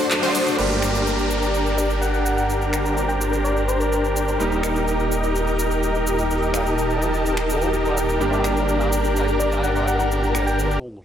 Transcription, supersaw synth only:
0.23 0.56 D4 loud
0.23 0.56 F#4 medium
0.23 0.56 C5 loud
0.59 4.37 D4 medium
0.59 4.37 G4 medium
0.59 4.37 A#4 medium
4.39 8.18 D#4 medium
4.39 8.18 G4 medium
4.39 8.18 A#4 medium
8.20 10.80 D4 medium
8.20 10.80 G4 medium
8.20 10.80 A#4 medium

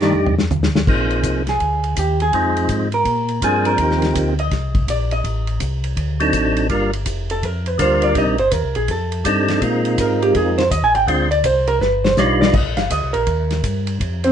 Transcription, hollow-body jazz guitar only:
0.01 0.13 D#3 medium
0.01 0.13 A3 medium
0.01 0.13 D4 medium
1.49 1.94 G#4 medium
1.99 2.20 G4 medium
2.22 2.67 G#4 medium
2.94 3.39 A#4 medium
3.44 3.66 G#4 medium
3.66 4.12 A#4 medium
4.40 4.85 D#5 loud
4.90 5.12 D5 medium
5.12 5.58 D#5 medium
7.31 7.45 A4 medium
7.45 7.68 A#4 medium
7.68 7.80 B4 medium
7.82 8.03 C5 medium
8.04 8.16 D5 loud
8.18 8.40 D#5 loud
8.39 8.53 C5 medium
8.53 8.75 A#4 medium
8.76 8.89 G#4 medium
8.91 9.24 A4 medium
10.01 10.22 A#4 medium
10.22 10.35 G4 medium
10.36 10.58 G#4 medium
10.58 10.71 C5 loud
10.71 10.83 D#5 medium
10.84 10.95 G#5 loud
10.96 11.08 G5 loud
11.08 11.31 F5 loud
11.31 11.44 D5 loud
11.46 11.68 C5 medium
11.68 11.81 A#4 loud
11.81 12.04 B4 medium
12.04 12.17 C5 loud
12.19 12.41 C#5 medium
12.41 12.54 D5 medium
12.54 12.77 D#5 medium
12.77 12.90 F5 medium
12.92 13.14 D#5 medium
13.13 13.96 A#4 medium
14.24 14.32 C4 medium
14.24 14.32 C5 medium

